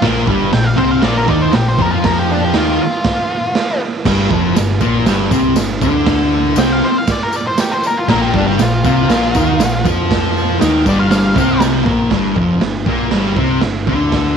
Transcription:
0.02 A#1 A#2 A#3, kick, snare, open hi-hat
0.26 G1 G2 G3, kick
0.52 A#1 A#2 G5, snare, open hi-hat
0.64 F5
0.76 C2 C3 C4 C5, kick
0.91 F5
1.02 A#1 A#2 A#3 D5, snare, open hi-hat
1.17 A#4
1.27 D#2 D#3 D#4 D5, kick
1.42 C5
1.53 A#1 A#2 G4, snare, open hi-hat
1.68 C5
1.79 F2 F3 F4 A#4, kick
1.91 F4
2.04 A#4, kick, snare, open hi-hat
2.19 G4
2.31 D4
2.45 G4
2.53 D#2 D#3 D#4, snare, open hi-hat
2.58 F4
2.83 F4
3.04 kick, snare, open hi-hat
3.55 snare, open hi-hat
4.05 G1 G2 G3, kick, snare, crash, tambourine
4.30 F1 F2 F3, kick
4.55 G1 G2, snare, open hi-hat, tambourine
4.80 A#1 A#2 A#3, kick, tambourine
5.06 G1 G2 G3, snare, open hi-hat, tambourine
5.31 C2 C3 C4, kick, tambourine
5.56 G1 G2, snare, open hi-hat, tambourine
5.81 D2 D3 D4, kick, tambourine
6.06 kick, snare, open hi-hat, tambourine
6.56 C2 C3 C4 G5, snare, open hi-hat, tambourine
6.72 F5
6.84 C5
6.98 F5
7.07 kick, snare, open hi-hat, tambourine
7.11 D5
7.23 A#4
7.33 D5, tambourine
7.47 C5
7.57 G4, snare, open hi-hat, tambourine
7.72 C5
7.84 A#4, tambourine
7.98 F4
8.08 A#1 A#2 A#3 A#4, kick, snare, open hi-hat, tambourine
8.22 G4
8.33 G1 G2 G3 D4, kick
8.48 G4
8.58 A#1 A#2, snare, open hi-hat, tambourine
8.62 F4
8.84 C2 C3 C4 F4, kick, tambourine
9.08 A#1 A#2 A#3, snare, open hi-hat, tambourine
9.35 D#2 D#3 D#4, kick, tambourine
9.59 A#1 A#2, snare, open hi-hat, tambourine
9.84 F2 F3 F4, kick, tambourine
10.11 kick, snare, open hi-hat, tambourine
10.38 tambourine
10.60 D#2 D#3 D#4, snare, open hi-hat, tambourine
10.86 G1 G2 G3 D5, kick, tambourine
11.00 F5
11.11 F5, snare, open hi-hat, tambourine
11.35 C2 C3 C4, kick, tambourine
11.60 snare, open hi-hat, tambourine
11.85 A#1 A#2 A#3, kick
12.11 G1 G2 G3, kick, snare, open hi-hat
12.35 F1 F2 F3, kick
12.61 G1 G2, snare, open hi-hat
12.86 A#1 A#2 A#3, kick
13.11 G1 G2 G3, snare, open hi-hat
13.36 C2 C3 C4, kick
13.61 G1 G2, snare, open hi-hat
13.87 D2 D3 D4, kick
14.12 kick, snare, open hi-hat

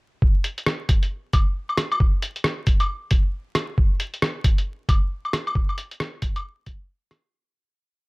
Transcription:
0.22 kick
0.44 closed hi-hat
0.58 closed hi-hat
0.66 cross-stick
0.89 kick, closed hi-hat
1.03 closed hi-hat
1.33 kick, closed hi-hat, claves
1.69 claves
1.78 cross-stick, closed hi-hat
1.92 claves
2.00 kick
2.22 closed hi-hat
2.36 closed hi-hat
2.44 cross-stick
2.67 kick, closed hi-hat
2.80 closed hi-hat, claves
3.11 kick, closed hi-hat
3.55 cross-stick, closed hi-hat
3.78 kick
4.00 closed hi-hat
4.14 closed hi-hat
4.22 cross-stick
4.44 kick, closed hi-hat
4.58 closed hi-hat
4.89 kick, closed hi-hat, claves
5.25 claves
5.33 cross-stick, closed hi-hat
5.47 claves
5.55 kick
5.69 claves
5.78 closed hi-hat
5.91 closed hi-hat
6.00 cross-stick
6.22 kick, closed hi-hat
6.36 closed hi-hat, claves
6.66 kick, closed hi-hat
7.11 cross-stick, closed hi-hat

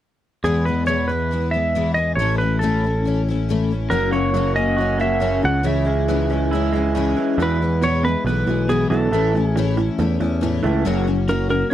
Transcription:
0.44 E2 B2 E3 G#3 B3 E4 G#4
0.65 E3 G#3 B3 E4 B4
0.86 E2 B2 E3 G#3 B3 E4 C#5
1.08 G#3 B3 E4 B4
1.12 E3
1.31 E3 G#3 B3 E4
1.51 G#3 B3 E4 E5
1.56 E3
1.75 E2 B2 E3 G#3 B3 E4
1.94 G#3 B3 E4 D#5
1.99 E3
2.15 A1 A2 E3 C#5
2.20 A3 C#4 E4
2.38 C#4 E4 B4
2.44 A3
2.59 A2 E3 A4
2.63 A3 C#4 E4
2.84 A3 C#4 E4
3.05 E3 A3 C#4 E4
3.29 A3 C#4 E4
3.49 A2 E3 A3 C#4 E4
3.71 A3 C#4 E4
3.90 F#1 F#2 C#3 F#3 A#3 C#4 F#4 A#4
4.13 F#3 A#3 C#4 F#4 C#5
4.34 F#2 C#3 F#3 A#3 C#4 F#4
4.56 F#3 A#3 C#4 F#4 D#5
4.77 F#3 A#3 F#4
4.81 C#4 F#4
4.98 A#3 C#4 F#4 E5
5.02 F#3 A#3
5.20 F#2 C#3 F#3 A#3 C#4 F#4
5.42 C#2 C#3 G#3 C#4 E4 F#5
5.63 C#3 E3 G#3 C#4 E4 E5
5.85 G#3 C#4 E4
6.08 C#3 E3 G#3 C#4 E4
6.30 G#3 C#4 E4
6.53 E3 G#3 C#4 E4
6.72 G#3 C#4 E4
6.77 G#3
6.95 C#3 E3 G#3 C#4 E4
7.17 E3 G#3 C#4 E4
7.38 E2 B2 E3 G#3 B3 E4
7.42 B4
7.60 E2 B2 G#3 B3 E4
7.64 E3
7.82 E2 B2 E3 G#3 B3 E4 C#5
8.03 E2 B2 B3 E4 B4
8.08 E3 G#3
8.25 B1 E2 B2 E3 G#3 B3 B4
8.29 E4
8.46 B1 E2 B2 E3 G#3 B3 E4
8.69 E2 B2 E3 G#3 B3 E4 G#4
8.90 B1 E2 B2 E3 G#3 B3 E4 A4
9.11 A1 A2 E3 A3 C#4
9.15 E4
9.34 A2 E3 A3 C#4 E4
9.46 G#4
9.57 A2 E3 A3 C#4 E4
9.77 A2 E3 A3 C#4 E4
9.99 E2 A2 E3 A3 C#4 E4
10.20 E2 A2 E3 A3 C#4 E4
10.41 A2 E3 A3 C#4 E4
10.63 C#2 A2 E3 C#4 E4
10.67 A3
10.85 F#1 F#2 C#3 F#3 A#3 C#4 F#4
11.07 F#2 C#3 F#3 A#3 C#4 F#4
11.28 F#2 C#3 F#3 A#3 C#4 F#4 A#4
11.49 F#2 C#3 F#3 A#3 C#4 F#4 A#4

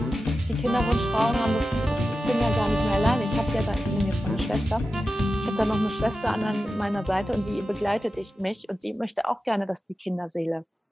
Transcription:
Already playing: A3 A4
0.00 C3 D#3
0.12 kick, snare, ride bell, high conga, shekere
0.26 D#2 D#3, snare, ride bell
0.38 ride bell, shekere
0.53 C2 D3, snare
0.65 A1 G3 G4, ride bell, high conga, shekere
0.79 D#3 F3 F4, kick, ride bell
0.91 A#1 F3 G3 G4, kick, ride bell, low conga, shekere
1.18 D3, snare, ride bell, high conga, shekere
1.33 C3 C4, kick, snare
1.45 F3, ride bell, shekere
1.60 kick, snare
1.72 G1, muted clean electric guitar stroke, open hi-hat, high conga, low conga, shekere
1.86 D3 D4, kick
1.98 A#2 F3, snare, ride bell, shekere
2.13 D#3
2.25 muted fingered electric bass stroke, snare, ride bell, high conga, shekere
2.40 A#1 A#2, snare
2.53 ride bell, shekere
2.66 G1 D3, snare
2.79 A#1, open hi-hat, high conga, shekere
2.93 D#3, kick, ride bell
3.05 A#2 G3, kick, snare, ride bell, low conga, shekere
3.32 A#1 D3, snare, ride bell, high conga
3.47 A#1, kick, snare
3.59 F3, snare, ride bell, shekere
3.74 G1, kick, snare
3.85 G3, open hi-hat, high conga, low conga, shekere
4.00 A#1, kick, ride bell
4.12 F3, ride bell, high conga, shekere
4.26 A#2 D#3
4.39 kick, snare, ride bell, high conga, shekere
4.53 D2 D#3, snare, ride bell
4.66 ride bell, shekere
4.80 A#1 D3
4.92 G1 F4, ride bell, high conga, shekere
5.07 G4, muted clean electric guitar stroke, kick, snare, ride bell
5.19 C2 G3, kick, closed hi-hat, low conga, shekere
5.33 kick, high conga
5.45 G3, closed hi-hat, high conga, shekere
5.60 A1, snare, closed hi-hat
5.72 D#3 G4, closed hi-hat, shekere
5.87 muted fingered electric bass stroke, snare, high conga
5.99 C2 D#3, kick, closed hi-hat, high conga, shekere
6.14 F4, muted fingered electric bass stroke, closed hi-hat
6.26 A2 G3, closed hi-hat, high conga, shekere
6.41 G3, low conga
6.53 snare, closed hi-hat, shekere
6.66 G2 D#4, snare, high conga
6.80 closed hi-hat, high conga, shekere
6.94 D3, muted fingered electric bass stroke
7.04 C2 C4, kick, closed hi-hat, shekere
7.21 F3
7.33 C2 G3, kick, closed hi-hat, low conga, shekere
7.48 kick, snare
7.60 F3, closed hi-hat, high conga, shekere
7.74 A1, snare, closed hi-hat
7.86 D#3, closed hi-hat, shekere
8.01 muted fingered electric bass stroke, snare, high conga
8.13 C2 D#3, kick, open hi-hat, high conga, shekere
8.28 snare, closed hi-hat
8.39 A2 G3, closed hi-hat, shekere
8.54 G3, low conga
8.66 snare, closed hi-hat, shekere
8.81 G2 D#3, snare, closed hi-hat, high conga
8.93 kick, closed hi-hat, high conga, shekere
9.08 D3, muted fingered electric bass stroke
9.19 C2, kick, closed hi-hat, high conga, shekere
9.34 F3, closed hi-hat, low conga

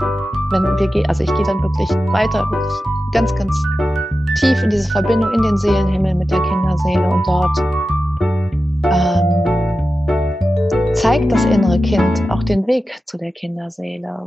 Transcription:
Already playing: G1
0.01 D4 G4 B4 D6
0.18 C#6
0.33 G1 D6
0.51 E6
0.64 B1 D4 G4 D5 D6
0.96 D2
1.27 D4 F#4 A4 C#6
1.43 B5
1.59 D2
1.75 A5
1.89 F#2 D4 F#4 A4
2.07 B5
2.22 G1 C#6
2.39 D6
2.52 D4 G4 B4
2.70 D6
2.85 G1 B5
3.15 B1 D4 G4 B4
3.48 D2 D6
3.64 F#6
3.79 D4 F#4 A4
3.96 F#6
4.11 D2
4.27 A6
4.42 F#2 D4 F#4 A4 A6
4.58 G6
4.73 G1
4.90 F#6
5.04 D4 G4 B4
5.22 E6
5.37 G1 D6
5.67 C#2 D4 G4 B4
6.00 D2
6.31 D4 F#4 A4 C#6
6.50 B5
6.63 D2
6.79 A5
6.94 F#2 D4 F#4 A4
7.11 B5
7.27 D2 A5
7.42 D6
7.57 D4 F#4 A4
7.72 C#6
7.89 D2 D6
8.20 F#2 D4 F#4 A4
8.52 D2
8.84 D4 F#4 A4 F5
9.00 D5
9.15 F#2 F5
9.31 D5
9.45 A1 D4 F#4 A4 A5
9.78 D2
10.08 D4 F#4 A4 E5
10.41 F#2 D5
10.57 A4
10.71 A1 D4 F#4 A4 B4
10.87 A4
11.03 A1 F#4
11.18 B3
11.34 A3 C#4 E4 A4
11.66 C#2
11.98 E2 C#4 E4 A4
12.30 A1

